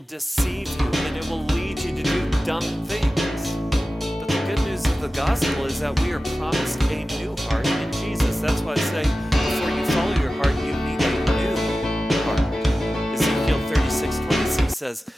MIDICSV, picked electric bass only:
0, 0, Header, 1, 2, 480
1, 0, Start_track
1, 0, Key_signature, 2, "major"
1, 0, Tempo, 557621
1, 325, Time_signature, 4, 2, 24, 8
1, 12686, End_track
2, 0, Start_track
2, 0, Title_t, "Picked electric bass"
2, 0, Program_c, 0, 34
2, 325, Note_on_c, 0, 26, 77
2, 518, Note_off_c, 0, 26, 0
2, 569, Note_on_c, 0, 26, 73
2, 760, Note_off_c, 0, 26, 0
2, 821, Note_on_c, 0, 26, 71
2, 1007, Note_off_c, 0, 26, 0
2, 1057, Note_on_c, 0, 26, 70
2, 1245, Note_off_c, 0, 26, 0
2, 1290, Note_on_c, 0, 26, 73
2, 1481, Note_off_c, 0, 26, 0
2, 1538, Note_on_c, 0, 26, 84
2, 1726, Note_off_c, 0, 26, 0
2, 1779, Note_on_c, 0, 32, 73
2, 1967, Note_off_c, 0, 32, 0
2, 2006, Note_on_c, 0, 33, 64
2, 2199, Note_off_c, 0, 33, 0
2, 2240, Note_on_c, 0, 33, 74
2, 2436, Note_off_c, 0, 33, 0
2, 2486, Note_on_c, 0, 33, 70
2, 2680, Note_off_c, 0, 33, 0
2, 2734, Note_on_c, 0, 33, 77
2, 2925, Note_off_c, 0, 33, 0
2, 2963, Note_on_c, 0, 33, 74
2, 3159, Note_off_c, 0, 33, 0
2, 3210, Note_on_c, 0, 33, 75
2, 3596, Note_off_c, 0, 33, 0
2, 3693, Note_on_c, 0, 43, 77
2, 3886, Note_off_c, 0, 43, 0
2, 3938, Note_on_c, 0, 33, 67
2, 4129, Note_off_c, 0, 33, 0
2, 4178, Note_on_c, 0, 26, 76
2, 4369, Note_off_c, 0, 26, 0
2, 4414, Note_on_c, 0, 26, 80
2, 4607, Note_off_c, 0, 26, 0
2, 4655, Note_on_c, 0, 26, 78
2, 4849, Note_off_c, 0, 26, 0
2, 4904, Note_on_c, 0, 26, 74
2, 5094, Note_off_c, 0, 26, 0
2, 5147, Note_on_c, 0, 26, 81
2, 5337, Note_off_c, 0, 26, 0
2, 5379, Note_on_c, 0, 26, 83
2, 5572, Note_off_c, 0, 26, 0
2, 5621, Note_on_c, 0, 35, 74
2, 5813, Note_off_c, 0, 35, 0
2, 5862, Note_on_c, 0, 33, 70
2, 6054, Note_off_c, 0, 33, 0
2, 6108, Note_on_c, 0, 33, 78
2, 6298, Note_off_c, 0, 33, 0
2, 6350, Note_on_c, 0, 33, 71
2, 6539, Note_off_c, 0, 33, 0
2, 6575, Note_on_c, 0, 33, 70
2, 6771, Note_off_c, 0, 33, 0
2, 6821, Note_on_c, 0, 33, 82
2, 7015, Note_off_c, 0, 33, 0
2, 7062, Note_on_c, 0, 33, 80
2, 7448, Note_off_c, 0, 33, 0
2, 7541, Note_on_c, 0, 43, 77
2, 7734, Note_off_c, 0, 43, 0
2, 7786, Note_on_c, 0, 33, 71
2, 7977, Note_off_c, 0, 33, 0
2, 8026, Note_on_c, 0, 26, 80
2, 8194, Note_off_c, 0, 26, 0
2, 8272, Note_on_c, 0, 26, 70
2, 8437, Note_off_c, 0, 26, 0
2, 8513, Note_on_c, 0, 26, 72
2, 8846, Note_off_c, 0, 26, 0
2, 8990, Note_on_c, 0, 26, 81
2, 9155, Note_off_c, 0, 26, 0
2, 9224, Note_on_c, 0, 26, 87
2, 9391, Note_off_c, 0, 26, 0
2, 9460, Note_on_c, 0, 26, 79
2, 9707, Note_off_c, 0, 26, 0
2, 9707, Note_on_c, 0, 33, 80
2, 9872, Note_off_c, 0, 33, 0
2, 9941, Note_on_c, 0, 33, 79
2, 10108, Note_off_c, 0, 33, 0
2, 10179, Note_on_c, 0, 33, 75
2, 10346, Note_off_c, 0, 33, 0
2, 10429, Note_on_c, 0, 33, 75
2, 10760, Note_off_c, 0, 33, 0
2, 10887, Note_on_c, 0, 33, 84
2, 11224, Note_off_c, 0, 33, 0
2, 11376, Note_on_c, 0, 37, 79
2, 11709, Note_off_c, 0, 37, 0
2, 11839, Note_on_c, 0, 26, 84
2, 12010, Note_off_c, 0, 26, 0
2, 12078, Note_on_c, 0, 26, 82
2, 12249, Note_off_c, 0, 26, 0
2, 12315, Note_on_c, 0, 26, 86
2, 12653, Note_off_c, 0, 26, 0
2, 12686, End_track
0, 0, End_of_file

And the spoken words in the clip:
deceive you and it will lead you to do dumb things. But the good news of the gospel is that we are promised a new heart in Jesus. That's why I say before you follow your heart, you need a new heart. Ezekiel 36, 26 says,